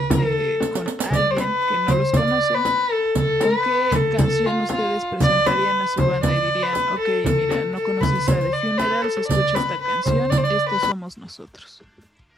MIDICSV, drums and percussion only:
0, 0, Header, 1, 4, 480
1, 0, Start_track
1, 0, Tempo, 510638
1, 1060, Time_signature, 4, 2, 24, 8
1, 10264, End_track
2, 0, Start_track
2, 0, Title_t, "Darbuka"
2, 94, Note_on_c, 9, 64, 88
2, 188, Note_off_c, 9, 64, 0
2, 331, Note_on_c, 9, 62, 28
2, 425, Note_off_c, 9, 62, 0
2, 583, Note_on_c, 9, 63, 60
2, 677, Note_off_c, 9, 63, 0
2, 696, Note_on_c, 9, 62, 62
2, 790, Note_off_c, 9, 62, 0
2, 808, Note_on_c, 9, 63, 69
2, 902, Note_off_c, 9, 63, 0
2, 931, Note_on_c, 9, 62, 80
2, 1025, Note_off_c, 9, 62, 0
2, 1040, Note_on_c, 9, 64, 80
2, 1134, Note_off_c, 9, 64, 0
2, 1284, Note_on_c, 9, 63, 76
2, 1378, Note_off_c, 9, 63, 0
2, 1769, Note_on_c, 9, 64, 90
2, 1863, Note_off_c, 9, 64, 0
2, 2007, Note_on_c, 9, 64, 83
2, 2101, Note_off_c, 9, 64, 0
2, 2141, Note_on_c, 9, 62, 28
2, 2235, Note_off_c, 9, 62, 0
2, 2492, Note_on_c, 9, 63, 63
2, 2586, Note_off_c, 9, 63, 0
2, 2964, Note_on_c, 9, 64, 85
2, 3058, Note_off_c, 9, 64, 0
2, 3207, Note_on_c, 9, 63, 67
2, 3301, Note_off_c, 9, 63, 0
2, 3680, Note_on_c, 9, 64, 87
2, 3774, Note_off_c, 9, 64, 0
2, 3927, Note_on_c, 9, 64, 78
2, 4021, Note_off_c, 9, 64, 0
2, 4051, Note_on_c, 9, 62, 26
2, 4145, Note_off_c, 9, 62, 0
2, 4412, Note_on_c, 9, 63, 67
2, 4506, Note_off_c, 9, 63, 0
2, 4890, Note_on_c, 9, 64, 74
2, 4984, Note_off_c, 9, 64, 0
2, 5143, Note_on_c, 9, 63, 70
2, 5237, Note_off_c, 9, 63, 0
2, 5621, Note_on_c, 9, 64, 85
2, 5715, Note_off_c, 9, 64, 0
2, 5855, Note_on_c, 9, 64, 76
2, 5949, Note_off_c, 9, 64, 0
2, 5976, Note_on_c, 9, 62, 24
2, 6070, Note_off_c, 9, 62, 0
2, 6327, Note_on_c, 9, 63, 64
2, 6421, Note_off_c, 9, 63, 0
2, 6808, Note_on_c, 9, 64, 76
2, 6902, Note_off_c, 9, 64, 0
2, 7054, Note_on_c, 9, 63, 65
2, 7148, Note_off_c, 9, 63, 0
2, 7303, Note_on_c, 9, 62, 26
2, 7397, Note_off_c, 9, 62, 0
2, 7529, Note_on_c, 9, 64, 85
2, 7623, Note_off_c, 9, 64, 0
2, 7666, Note_on_c, 9, 62, 25
2, 7760, Note_off_c, 9, 62, 0
2, 7785, Note_on_c, 9, 64, 83
2, 7879, Note_off_c, 9, 64, 0
2, 7907, Note_on_c, 9, 62, 24
2, 8001, Note_off_c, 9, 62, 0
2, 8020, Note_on_c, 9, 62, 23
2, 8114, Note_off_c, 9, 62, 0
2, 8259, Note_on_c, 9, 63, 47
2, 8353, Note_off_c, 9, 63, 0
2, 8374, Note_on_c, 9, 62, 53
2, 8468, Note_off_c, 9, 62, 0
2, 8499, Note_on_c, 9, 63, 66
2, 8593, Note_off_c, 9, 63, 0
2, 8617, Note_on_c, 9, 62, 80
2, 8711, Note_off_c, 9, 62, 0
2, 8736, Note_on_c, 9, 64, 90
2, 8830, Note_off_c, 9, 64, 0
2, 8977, Note_on_c, 9, 63, 69
2, 9071, Note_off_c, 9, 63, 0
2, 9455, Note_on_c, 9, 64, 92
2, 9549, Note_off_c, 9, 64, 0
2, 9696, Note_on_c, 9, 64, 83
2, 9790, Note_off_c, 9, 64, 0
2, 9820, Note_on_c, 9, 62, 22
2, 9914, Note_off_c, 9, 62, 0
2, 10177, Note_on_c, 9, 63, 68
2, 10264, Note_off_c, 9, 63, 0
2, 10264, End_track
3, 0, Start_track
3, 0, Title_t, "Frame drum"
3, 96, Note_on_c, 9, 64, 102
3, 190, Note_off_c, 9, 64, 0
3, 569, Note_on_c, 9, 64, 67
3, 663, Note_off_c, 9, 64, 0
3, 1054, Note_on_c, 9, 64, 66
3, 1148, Note_off_c, 9, 64, 0
3, 1290, Note_on_c, 9, 64, 66
3, 1384, Note_off_c, 9, 64, 0
3, 1769, Note_on_c, 9, 64, 75
3, 1863, Note_off_c, 9, 64, 0
3, 2006, Note_on_c, 9, 64, 78
3, 2100, Note_off_c, 9, 64, 0
3, 2492, Note_on_c, 9, 64, 61
3, 2586, Note_off_c, 9, 64, 0
3, 2965, Note_on_c, 9, 64, 72
3, 3059, Note_off_c, 9, 64, 0
3, 3201, Note_on_c, 9, 64, 65
3, 3295, Note_off_c, 9, 64, 0
3, 3688, Note_on_c, 9, 64, 79
3, 3782, Note_off_c, 9, 64, 0
3, 3939, Note_on_c, 9, 64, 93
3, 4033, Note_off_c, 9, 64, 0
3, 4416, Note_on_c, 9, 64, 71
3, 4510, Note_off_c, 9, 64, 0
3, 4894, Note_on_c, 9, 64, 86
3, 4988, Note_off_c, 9, 64, 0
3, 5136, Note_on_c, 9, 64, 74
3, 5230, Note_off_c, 9, 64, 0
3, 5624, Note_on_c, 9, 64, 83
3, 5718, Note_off_c, 9, 64, 0
3, 5863, Note_on_c, 9, 64, 88
3, 5957, Note_off_c, 9, 64, 0
3, 6353, Note_on_c, 9, 64, 55
3, 6447, Note_off_c, 9, 64, 0
3, 6823, Note_on_c, 9, 64, 87
3, 6917, Note_off_c, 9, 64, 0
3, 7059, Note_on_c, 9, 64, 66
3, 7153, Note_off_c, 9, 64, 0
3, 7544, Note_on_c, 9, 64, 81
3, 7638, Note_off_c, 9, 64, 0
3, 7783, Note_on_c, 9, 64, 80
3, 7877, Note_off_c, 9, 64, 0
3, 8268, Note_on_c, 9, 64, 70
3, 8362, Note_off_c, 9, 64, 0
3, 8750, Note_on_c, 9, 64, 72
3, 8844, Note_off_c, 9, 64, 0
3, 8990, Note_on_c, 9, 64, 74
3, 9084, Note_off_c, 9, 64, 0
3, 9469, Note_on_c, 9, 64, 74
3, 9563, Note_off_c, 9, 64, 0
3, 9702, Note_on_c, 9, 64, 76
3, 9796, Note_off_c, 9, 64, 0
3, 10180, Note_on_c, 9, 64, 58
3, 10264, Note_off_c, 9, 64, 0
3, 10264, End_track
4, 0, Start_track
4, 0, Title_t, "Riq"
4, 104, Note_on_c, 9, 54, 68
4, 198, Note_off_c, 9, 54, 0
4, 587, Note_on_c, 9, 54, 55
4, 681, Note_off_c, 9, 54, 0
4, 708, Note_on_c, 9, 54, 67
4, 802, Note_off_c, 9, 54, 0
4, 824, Note_on_c, 9, 54, 66
4, 918, Note_off_c, 9, 54, 0
4, 943, Note_on_c, 9, 54, 85
4, 1037, Note_off_c, 9, 54, 0
4, 1067, Note_on_c, 9, 54, 53
4, 1161, Note_off_c, 9, 54, 0
4, 1299, Note_on_c, 9, 54, 43
4, 1393, Note_off_c, 9, 54, 0
4, 1769, Note_on_c, 9, 54, 52
4, 1863, Note_off_c, 9, 54, 0
4, 2010, Note_on_c, 9, 54, 56
4, 2104, Note_off_c, 9, 54, 0
4, 2139, Note_on_c, 9, 54, 17
4, 2233, Note_off_c, 9, 54, 0
4, 2495, Note_on_c, 9, 54, 41
4, 2589, Note_off_c, 9, 54, 0
4, 2964, Note_on_c, 9, 54, 57
4, 3058, Note_off_c, 9, 54, 0
4, 3204, Note_on_c, 9, 54, 44
4, 3298, Note_off_c, 9, 54, 0
4, 3685, Note_on_c, 9, 54, 56
4, 3779, Note_off_c, 9, 54, 0
4, 3934, Note_on_c, 9, 54, 62
4, 4028, Note_off_c, 9, 54, 0
4, 4043, Note_on_c, 9, 54, 16
4, 4137, Note_off_c, 9, 54, 0
4, 4406, Note_on_c, 9, 54, 42
4, 4500, Note_off_c, 9, 54, 0
4, 4891, Note_on_c, 9, 54, 56
4, 4985, Note_off_c, 9, 54, 0
4, 5136, Note_on_c, 9, 54, 46
4, 5230, Note_off_c, 9, 54, 0
4, 5616, Note_on_c, 9, 54, 44
4, 5710, Note_off_c, 9, 54, 0
4, 5858, Note_on_c, 9, 54, 59
4, 5952, Note_off_c, 9, 54, 0
4, 5976, Note_on_c, 9, 54, 16
4, 6070, Note_off_c, 9, 54, 0
4, 6346, Note_on_c, 9, 54, 45
4, 6440, Note_off_c, 9, 54, 0
4, 6828, Note_on_c, 9, 54, 55
4, 6922, Note_off_c, 9, 54, 0
4, 7064, Note_on_c, 9, 54, 42
4, 7158, Note_off_c, 9, 54, 0
4, 7302, Note_on_c, 9, 54, 15
4, 7396, Note_off_c, 9, 54, 0
4, 7548, Note_on_c, 9, 54, 54
4, 7642, Note_off_c, 9, 54, 0
4, 7664, Note_on_c, 9, 54, 16
4, 7758, Note_off_c, 9, 54, 0
4, 7780, Note_on_c, 9, 54, 56
4, 7874, Note_off_c, 9, 54, 0
4, 7905, Note_on_c, 9, 54, 15
4, 7999, Note_off_c, 9, 54, 0
4, 8266, Note_on_c, 9, 54, 42
4, 8360, Note_off_c, 9, 54, 0
4, 8747, Note_on_c, 9, 54, 54
4, 8841, Note_off_c, 9, 54, 0
4, 8987, Note_on_c, 9, 54, 43
4, 9081, Note_off_c, 9, 54, 0
4, 9462, Note_on_c, 9, 54, 44
4, 9556, Note_off_c, 9, 54, 0
4, 9702, Note_on_c, 9, 54, 52
4, 9796, Note_off_c, 9, 54, 0
4, 9823, Note_on_c, 9, 54, 18
4, 9917, Note_off_c, 9, 54, 0
4, 10180, Note_on_c, 9, 54, 39
4, 10264, Note_off_c, 9, 54, 0
4, 10264, End_track
0, 0, End_of_file